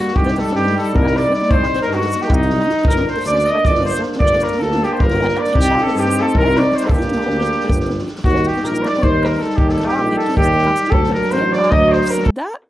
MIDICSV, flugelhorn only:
0, 0, Header, 1, 2, 480
1, 0, Start_track
1, 0, Key_signature, -2, "minor"
1, 0, Tempo, 383877
1, 195, Time_signature, 7, 3, 24, 8
1, 15386, End_track
2, 0, Start_track
2, 0, Title_t, "Flugelhorn"
2, 0, Program_c, 0, 56
2, 0, Note_on_c, 0, 66, 96
2, 190, Note_on_c, 0, 67, 92
2, 209, Note_off_c, 0, 66, 0
2, 466, Note_off_c, 0, 67, 0
2, 477, Note_on_c, 0, 69, 82
2, 682, Note_off_c, 0, 69, 0
2, 690, Note_on_c, 0, 67, 101
2, 945, Note_off_c, 0, 67, 0
2, 967, Note_on_c, 0, 69, 88
2, 1190, Note_on_c, 0, 70, 105
2, 1209, Note_off_c, 0, 69, 0
2, 1458, Note_on_c, 0, 74, 94
2, 1476, Note_off_c, 0, 70, 0
2, 1667, Note_off_c, 0, 74, 0
2, 1681, Note_on_c, 0, 74, 102
2, 1885, Note_on_c, 0, 72, 115
2, 1903, Note_off_c, 0, 74, 0
2, 2267, Note_off_c, 0, 72, 0
2, 2281, Note_on_c, 0, 70, 94
2, 2423, Note_on_c, 0, 66, 96
2, 2441, Note_off_c, 0, 70, 0
2, 2775, Note_on_c, 0, 67, 89
2, 2793, Note_off_c, 0, 66, 0
2, 2913, Note_on_c, 0, 63, 111
2, 2931, Note_off_c, 0, 67, 0
2, 3580, Note_off_c, 0, 63, 0
2, 3585, Note_on_c, 0, 70, 99
2, 3828, Note_off_c, 0, 70, 0
2, 3888, Note_on_c, 0, 72, 77
2, 4070, Note_off_c, 0, 72, 0
2, 4077, Note_on_c, 0, 74, 105
2, 4387, Note_on_c, 0, 75, 103
2, 4406, Note_off_c, 0, 74, 0
2, 4585, Note_on_c, 0, 74, 113
2, 4604, Note_off_c, 0, 75, 0
2, 4798, Note_off_c, 0, 74, 0
2, 4806, Note_on_c, 0, 72, 91
2, 5011, Note_off_c, 0, 72, 0
2, 5242, Note_on_c, 0, 74, 109
2, 5543, Note_on_c, 0, 70, 91
2, 5562, Note_off_c, 0, 74, 0
2, 5773, Note_on_c, 0, 69, 92
2, 5792, Note_off_c, 0, 70, 0
2, 6056, Note_on_c, 0, 67, 94
2, 6075, Note_off_c, 0, 69, 0
2, 6167, Note_on_c, 0, 72, 76
2, 6186, Note_off_c, 0, 67, 0
2, 6301, Note_on_c, 0, 70, 108
2, 6320, Note_off_c, 0, 72, 0
2, 6752, Note_on_c, 0, 74, 94
2, 6771, Note_off_c, 0, 70, 0
2, 6952, Note_off_c, 0, 74, 0
2, 7002, Note_on_c, 0, 67, 112
2, 7281, Note_on_c, 0, 69, 95
2, 7300, Note_off_c, 0, 67, 0
2, 7493, Note_on_c, 0, 67, 103
2, 7512, Note_off_c, 0, 69, 0
2, 7763, Note_on_c, 0, 69, 100
2, 7782, Note_off_c, 0, 67, 0
2, 7976, Note_on_c, 0, 70, 115
2, 7995, Note_off_c, 0, 69, 0
2, 8223, Note_on_c, 0, 74, 99
2, 8242, Note_off_c, 0, 70, 0
2, 8458, Note_on_c, 0, 72, 87
2, 8477, Note_off_c, 0, 74, 0
2, 8579, Note_on_c, 0, 69, 70
2, 8598, Note_off_c, 0, 72, 0
2, 8661, Note_on_c, 0, 67, 85
2, 8680, Note_off_c, 0, 69, 0
2, 10102, Note_off_c, 0, 67, 0
2, 10311, Note_on_c, 0, 66, 110
2, 10591, Note_on_c, 0, 67, 82
2, 10610, Note_off_c, 0, 66, 0
2, 10806, Note_on_c, 0, 70, 89
2, 10825, Note_off_c, 0, 67, 0
2, 11044, Note_on_c, 0, 74, 89
2, 11063, Note_off_c, 0, 70, 0
2, 11286, Note_on_c, 0, 72, 105
2, 11304, Note_off_c, 0, 74, 0
2, 11567, Note_on_c, 0, 70, 86
2, 11586, Note_off_c, 0, 72, 0
2, 11770, Note_off_c, 0, 70, 0
2, 11785, Note_on_c, 0, 69, 81
2, 11963, Note_on_c, 0, 67, 99
2, 11982, Note_off_c, 0, 69, 0
2, 12119, Note_on_c, 0, 69, 79
2, 12138, Note_off_c, 0, 67, 0
2, 12331, Note_on_c, 0, 67, 101
2, 12349, Note_off_c, 0, 69, 0
2, 12451, Note_off_c, 0, 67, 0
2, 12458, Note_on_c, 0, 67, 97
2, 12719, Note_on_c, 0, 69, 94
2, 12738, Note_off_c, 0, 67, 0
2, 12952, Note_off_c, 0, 69, 0
2, 12963, Note_on_c, 0, 67, 119
2, 13640, Note_on_c, 0, 69, 103
2, 13658, Note_off_c, 0, 67, 0
2, 13913, Note_off_c, 0, 69, 0
2, 13926, Note_on_c, 0, 70, 90
2, 14148, Note_on_c, 0, 72, 98
2, 14166, Note_off_c, 0, 70, 0
2, 14425, Note_on_c, 0, 74, 105
2, 14444, Note_off_c, 0, 72, 0
2, 14648, Note_on_c, 0, 75, 117
2, 14667, Note_off_c, 0, 74, 0
2, 14912, Note_on_c, 0, 72, 100
2, 14931, Note_off_c, 0, 75, 0
2, 15137, Note_on_c, 0, 70, 84
2, 15155, Note_off_c, 0, 72, 0
2, 15326, Note_off_c, 0, 70, 0
2, 15334, Note_on_c, 0, 69, 110
2, 15386, Note_off_c, 0, 69, 0
2, 15386, End_track
0, 0, End_of_file